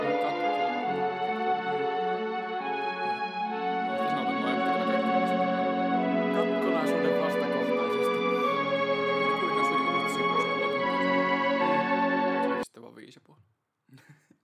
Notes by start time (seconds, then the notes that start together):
0.00 C#2 C#3 D4 B4 F5
0.25 F3
0.44 G#3 G#4
0.66 B3
0.85 F#1 F#2 C#3 F#4 A4 F#5
1.09 F#3
1.30 A3
1.52 F#3
1.74 C#3
1.95 F#3
2.17 A3
2.39 F#3
2.60 C#3 G#5
2.82 F#3
3.06 A3
3.25 F#3
3.46 F#1 F#2 A3 F#4 A4 F#5
3.91 C#5
5.97 B3 G#4 B4 E5
6.77 B3 G#4 D5
7.65 B3 G#4 D6
8.45 F1 F2 C#4 G#4 C#5 C#6
9.23 G#4
9.59 F4
10.00 G#4
10.41 C#5
10.79 F#1 F#2 C#4 F#4 B5
11.58 C#4 F#4 A5
12.37 B4